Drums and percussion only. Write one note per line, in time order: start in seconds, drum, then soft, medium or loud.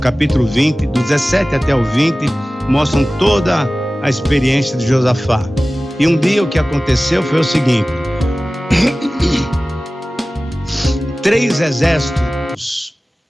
0.30 kick loud
0.30 closed hi-hat medium
0.63 closed hi-hat medium
0.79 kick loud
0.95 snare loud
0.95 closed hi-hat medium
0.95 tambourine medium
1.29 closed hi-hat medium
1.61 kick medium
1.61 closed hi-hat medium
1.95 closed hi-hat medium
2.27 snare loud
2.27 closed hi-hat loud
2.27 tambourine medium
2.60 closed hi-hat medium
2.93 kick loud
2.93 snare loud
2.93 crash medium
3.26 kick loud
3.26 snare loud
4.25 kick loud
4.25 snare loud
4.25 crash medium
4.58 high tom medium
4.92 mid tom medium
5.08 mid tom medium
5.25 floor tom loud
5.41 floor tom medium
5.57 kick loud
5.57 closed hi-hat medium
5.57 crash medium
5.74 closed hi-hat soft
5.91 closed hi-hat medium
6.07 closed hi-hat medium
6.23 snare loud
6.23 closed hi-hat medium
6.23 tambourine medium
6.40 closed hi-hat medium
6.56 kick medium
6.56 closed hi-hat medium
6.73 closed hi-hat medium
6.89 kick medium
6.89 closed hi-hat medium
7.05 closed hi-hat medium
7.22 closed hi-hat medium
7.38 closed hi-hat medium
7.55 snare loud
7.55 closed hi-hat loud
7.55 tambourine medium
7.72 closed hi-hat medium
7.88 closed hi-hat medium
8.05 closed hi-hat medium
8.21 kick loud
8.21 closed hi-hat medium
8.38 closed hi-hat soft
8.54 closed hi-hat medium
8.71 kick loud
8.71 closed hi-hat medium
8.87 snare loud
8.87 closed hi-hat medium
8.87 tambourine medium
9.03 closed hi-hat medium
9.20 kick medium
9.20 closed hi-hat medium
9.37 closed hi-hat medium
9.53 kick medium
9.53 closed hi-hat medium
9.70 closed hi-hat medium
9.86 closed hi-hat medium
10.02 closed hi-hat medium
10.19 snare loud
10.19 closed hi-hat loud
10.19 tambourine medium
10.36 closed hi-hat medium
10.52 closed hi-hat medium
10.68 closed hi-hat medium
10.85 kick loud
10.85 closed hi-hat medium
11.01 closed hi-hat soft
11.18 closed hi-hat medium
11.34 closed hi-hat medium
11.50 snare loud
11.50 closed hi-hat medium
11.50 tambourine medium
11.67 closed hi-hat medium
11.83 kick medium
11.83 closed hi-hat medium
12.00 closed hi-hat medium
12.16 kick medium
12.16 closed hi-hat medium
12.33 closed hi-hat medium
12.49 closed hi-hat medium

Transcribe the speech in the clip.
capítulo 20, do 17 até o 20, mostram toda a experiência de Josafá. E um dia o que aconteceu foi o seguinte: três exércitos